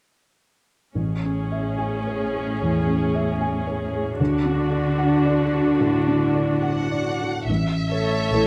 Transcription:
0.95 A1 A2 C#4 G#4
1.24 C#4
1.52 E5
1.79 G#5
2.07 C#5
2.35 G#4
2.62 E2
2.87 C#4
3.15 E5
3.41 G#5
3.67 C#5
3.93 G#4
4.20 D2 D3 D4 F#4
4.45 D4
4.72 D5
4.98 F#5
5.25 D5
5.53 F#4
5.80 A2
6.07 D4
6.35 D5
6.62 F#5
6.91 D5
7.21 F#4
7.47 A1 A2 E5
7.90 A3 A4 C#5
8.32 A1 A2 E4 A4 C#5

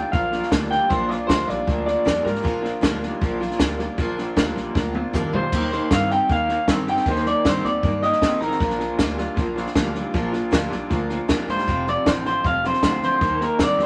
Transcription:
Already playing: A#2 G3 A#3 D4 F4 G5
0.12 A#1 A#2 F3 A#3 D4 F4 F5, kick, snare
0.31 A#2 F3 A#3 D4 F4, snare
0.43 snare
0.51 D2 A#2 F3 G3 A#3 D4 F4, kick, snare, hi-hat pedal
0.70 A#2 G3 A#3 D4 F4 G5, snare
0.90 A#1 A#2 F3 A#3 D4 F4 C5, kick, snare
1.09 A#2 F3 A#3 D4 F4 D5, snare
1.27 D2 A#2 F3 G3 A#3 D4 F4 C5, kick, snare, hi-hat pedal
1.47 A#1 A#2 G3 A#3 D4 F4 D5, snare
1.67 D2 A#2 F3 A#3 D4 F4, kick, snare
1.86 A#2 F3 A#3 D4 F4 D5, snare
2.05 F2 A#2 F3 G3 A#3 D4 F4, kick, snare, hi-hat pedal
2.24 G#2 A#2 G3 A#3 D4 F4 A#4, snare
2.35 snare
2.42 A#1 A#2 F3 A#3 D4 F4, kick, snare
2.61 A#2 F3 A#3 D4 F4, snare
2.81 D2 A#2 F3 G3 A#3 D4 F4, kick, snare, hi-hat pedal
3.02 A#2 G3 A#3 D4 F4, snare
3.21 A#1 A#2 F3 A#3 D4 F4, kick, snare
3.40 A#2 F3 A#3 D4 F4, snare
3.51 snare
3.59 D2 A#2 F3 G3 A#3 D4 F4, kick, snare, hi-hat pedal
3.79 A#2 G3 A#3 D4 F4, snare
3.97 A#1 A#2 F3 A#3 D4 F4, kick, snare
4.17 A#2 F3 A#3 D4 F4, snare
4.36 D2 A#2 F3 G3 A#3 D4 F4, kick, snare, hi-hat pedal
4.56 A#1 A#2 G3 A#3 D4 F4, snare
4.75 D2 A#2 F3 A#3 D4 F4, kick, snare
4.94 A#2 F3 A#3 D4 F4, high tom
5.13 F2 A#2 F3 G3 A#3 D4 F4, kick, hi-hat pedal, mid tom
5.32 F2 A#2 G3 A#3 D4 F4 C5, floor tom
5.52 D#2 D#3 A#3 D#4 G4, kick, snare, crash
5.72 D#3 A#3 D#4 G4 C5, snare
5.91 G2 D#3 A#3 C4 D#4 G4 F5, kick, snare, hi-hat pedal
6.10 D#3 A#3 C4 D#4 G4 G5, snare
6.29 D#2 D#3 A#3 D#4 G4 F5, kick, snare
6.49 D#3 A#3 D#4 G4, snare
6.68 G2 D#3 A#3 C4 D#4 G4, kick, snare, hi-hat pedal
6.87 D#3 A#3 C4 D#4 G4 G5, snare
6.97 snare
7.05 D#2 D#3 A#3 D#4 G4 C5, kick, snare
7.16 snare
7.25 D#3 A#3 D#4 G4 D5, snare
7.45 G2 D#3 A#3 C4 D#4 G4 C5, kick, snare, hi-hat pedal
7.62 D#2 D#3 C4 D#4 G4 D5, snare
7.67 A#3
7.83 G2 D#3 A#3 D#4 G4, kick, snare
8.02 D#3 A#3 D#4 G4 D#5, snare
8.12 snare
8.22 A#2 D#3 A#3 C4 D#4 G4, kick, snare, hi-hat pedal
8.40 A1 D#3 A#3 C4 D#4 G4 A#4, snare
8.51 snare
8.60 A#1 A#2 F3 A#3 D4 F4, kick, snare
8.70 snare
8.79 A#2 F3 A#3 D4 F4, snare
8.98 D2 A#2 F3 G3 A#3 D4 F4, kick, snare, hi-hat pedal
9.17 A#2 G3 A#3 D4 F4, snare
9.35 A#1 A#2 F3 A#3 D4 F4, kick, snare
9.56 A#2 F3 A#3 D4 F4, snare
9.66 snare
9.75 D2 A#2 F3 G3 A#3 D4 F4, kick, snare, hi-hat pedal
9.94 A#2 G3 A#3 D4 F4, snare
10.14 A#1 A#2 F3 A#3 D4 F4, kick, snare
10.32 A#2 F3 A#3 D4 F4, snare
10.51 D2 A#2 F3 G3 A#3 D4 F4, kick, snare, hi-hat pedal
10.70 A#1 A#2 G3 A#3 D4 F4, snare
10.89 D2 A#2 F3 A#3 D4 F4, kick, snare
11.09 A#2 F3 A#3 D4 F4, snare
11.28 F2 A#2 F3 G3 A#3 D4 F4, kick, snare, hi-hat pedal
11.48 G#2 A#2 G3 A#3 D4 F4 C5, snare
11.58 snare
11.67 F1 F2 C3 F3 A3 C4 F4, kick, snare
11.86 F2 C3 F3 A3 C4 F4 D5, snare
12.06 A1 F2 C3 D3 F3 A3 C4 F4 C5, kick, snare, hi-hat pedal
12.25 F2 D3 F3 A3 C4 F4 C5, snare
12.44 F1 F2 C3 F3 A3 C4 F4 F5, kick, snare
12.64 F2 C3 F3 A3 C4 F4 C5, snare
12.73 snare
12.81 D2 F2 C3 D3 F3 A3 C4 F4, kick, snare, hi-hat pedal
13.01 F2 D3 F3 A3 C4 F4 C5, snare
13.21 D#2 D#3 A#3 D#4 G4, kick, snare
13.41 D#3 A#3 D#4 G4 A#4, snare
13.59 G2 D#3 A#3 C4 D#4 G4, kick, snare, hi-hat pedal
13.63 D5
13.78 D#2 D#3 C4 D#4 G4, snare
13.82 A#3

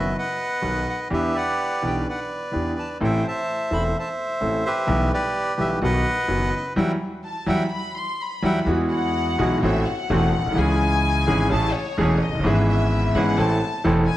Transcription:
Already playing: F#1 F#2 D#3 F#3 B3 F#4 B4 D#5 E5
0.18 B4 D#5 F#5
0.62 B1 B2 D#3 F#3 B3 F#4
0.90 F#5
1.10 E2 E3 B3 D4 G4 B4 E5
1.35 B4 D5 F#5
1.82 B1 B2 E3 B3 D4 G4
1.87 G5
2.08 B4 D5 F#5
2.51 E2 E3 B3 D4 G4
2.79 A5
3.00 A1 A2 E3 A3 C4 A4 C5 E5 G5
3.27 C5 E5 A5
3.71 E1 E2 E3 A3 C4 A4 B5
3.98 C5 E5 A5
4.41 A1 A2 E3 A3 C4 A4
4.66 G4 B4 E5
4.87 B1 B2 E3 G3 B3 G4
5.13 G4 B4 D5
5.58 B1 B2 E3 G3 B3 G4 E5
5.81 B1 B2 D#3 F#3 B3 F#4 B4 D#5 F#5
6.28 F#1 F#2 D#3 F#3 B3 F#4
6.56 D#5
6.76 E2 E3 F#3 G3 E5 F#5 G5
7.24 A5
7.46 E2 E3 F#3 G3 E5 F#5 G5 B5
7.71 B5
7.95 C6
8.20 B5
8.42 E2 E3 F#3 G3 E5 F#5 G5
8.65 E2 E3 G#3 B3 E4 F#4 G#4
8.91 F#5
9.38 B1 B2 E3 G#3 B3 E4 F#4 G#4
9.62 A1 A2 E3 A3 C4 F#4 A4 E5
9.87 F#5
10.10 E1 E2 E3 A3 C4 F#4 A4
10.39 A#1
10.45 B1
10.50 C2 E3
10.55 C#2 C#3 G#3 C#4 E4 G#4 G#5
11.27 G#1 G#2 E3 G#3 C#4 E4 G#4
11.49 A1 A2 E3 A3 C#4 G#4 A4
11.54 A5
11.73 C#5
11.97 E1 E2 E3 A3 C#4 G#4 A4
12.22 D#5
12.28 F1
12.33 F#1
12.39 G1 E3
12.43 G#1 G#2 B3 C#4 E4 G#4 B4 E5
12.70 E5
13.15 G#1 G#2 E3 B3 C#4 E4 G#4 B4 F#5
13.37 A1 A2 E3 A3 C4 E4 A4 A5
13.84 E1 E2 E3 A3 C4 E4 A4
14.08 G#5

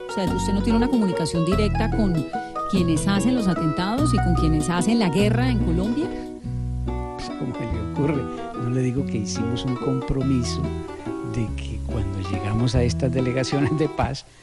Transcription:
Already playing: F#4 B4 C#5
0.09 A#4, riq
0.27 F#1 F#3 A#4, riq
0.60 B4
0.69 F#4 A#4 C#5
0.79 A#4
0.86 A#4
0.93 A#4, riq
1.02 A#4
1.08 F#4 A#4 C#5
1.15 A#4
1.35 C#5
1.52 E1 E3 E5, riq
1.75 G#5
1.92 E4 G#4 B4 F#5
2.15 E5, riq
2.33 E4 G#4 B4 F#5
2.56 D#5, riq
2.74 E1 E3 C#5, riq
2.96 B4
3.15 E4 G#4 B4 C#5
3.37 D#5, riq
3.51 F#5
3.56 E4 G#4 B4 E5
3.82 riq
3.97 B1 B2 D#5, riq
4.18 F#5
4.35 B3 D#4 F#4 D#5
4.60 D#5, riq
4.77 B3 D#4 F#4 B4
5.01 A#4, riq
5.18 B1 B2 B4, riq
5.27 B4
5.35 B4
5.42 B4, riq
5.48 B4
5.60 B3 D#4 F#4 B4
5.70 B4
5.79 B4
5.83 B4, riq
5.92 B4
6.01 B3 D#4 F#4 B4
6.11 B4
6.26 riq
6.44 B1 B2
6.86 B3 D4 F#4
7.22 F#4
7.27 B3 D4 E4 F#4
7.54 D4
7.70 E2 E3
7.74 E4
7.96 D4
8.14 B3 E4 G4
8.37 A#3
8.54 B3 E4 G4
8.97 F#2 F#3
9.35 C#4
9.40 C#4 F#4 A#4
9.67 F#4
9.76 E4
9.80 C#4 F#4 A#4
10.01 D4
10.21 E2 E3 E4
10.44 F#4
10.63 E4 F#4 G4
10.88 D4
10.99 D4
11.05 C#4 E4 F#4 G4
11.47 C#2 C#3
11.89 C#4 E4 G4
12.25 G4
12.32 C#4 E4 F#4 G4
12.59 E4
12.75 E2 E3
13.17 E4 F#4 G4
13.52 G4
13.60 E4 F#4 G4
13.85 E4
14.02 F#2 F#3

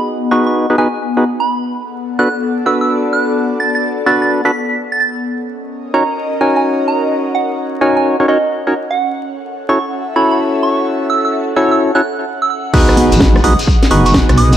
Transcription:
Already playing: B3 D#4 F#4 G#4 B4 D#5 F#5
0.31 B3 D#4 F#4 G#4 B4 C#6
0.47 C#6
0.70 B3 D#4 F#4 G#4 B4
0.78 B3 D#4 F#4 G#4 B4 G#5
1.17 B3 D#4 F#4 G#4 B4
1.40 B5
1.65 A4
1.95 D5
2.19 B3 D4 F#4 A4 B4 F#6
2.66 B3 D4 F#4 A4 B4 E6
2.81 E6
3.13 F#6
3.60 A6
3.75 A6
4.06 B3 D4 F#4 A4 B4 A6
4.22 A6
4.45 B3 D4 F#4 A4 B4 B6
4.92 A6
5.00 A6
5.24 C#4
5.49 D#5
5.53 A#4
5.94 C#4 D#4 F#4 A#4 C#5 A#5
6.41 C#4 D#4 F#4 A#4 C#5 G#5
6.45 F#5
6.56 G#5
6.88 A#5
7.35 F#5
7.81 C#4 D#4 F#4 A#4 C#5 G#5
7.97 G#5
8.20 C#4 D#4 F#4 A#4 C#5
8.28 C#4 D#4 F#4 A#4 C#5 D#5
8.67 C#4 D#4 F#4 A#4 C#5
8.91 F#5
9.17 A4
9.56 E5
9.69 C#4 E4 F#4 A4 C#5 C#6
10.16 C#4 E4 F#4 A4 C#5 B5
10.31 B5
10.63 C#6
11.10 E6
11.25 E6
11.56 C#4 E4 F#4 A4 C#5 E6
11.71 E6
11.95 C#4 E4 F#4 A4 C#5 F#6
12.42 E6
12.50 E6
12.74 B3 D#4 F#4 G#4 B4, kick, crash, impact, shekere
12.89 cross-stick, shekere
12.94 G#4, open hi-hat, high conga
13.12 G#1, closed hi-hat, shekere
13.19 D#5, kick, snare
13.36 cross-stick, shekere
13.44 B1 B3 D#4 F#4 G#4 B4 D#6, open hi-hat
13.59 closed hi-hat, shekere
13.67 kick, shekere
13.83 snare, closed hi-hat, shekere
13.91 F#1 B3 D#4 F#4 G#4 B4 C#6, open hi-hat
14.06 C#6, closed hi-hat, shekere
14.14 kick, snare, shekere
14.29 B1, cross-stick, closed hi-hat, shekere
14.38 D#6, open hi-hat
14.53 G#1, closed hi-hat, high conga, shekere

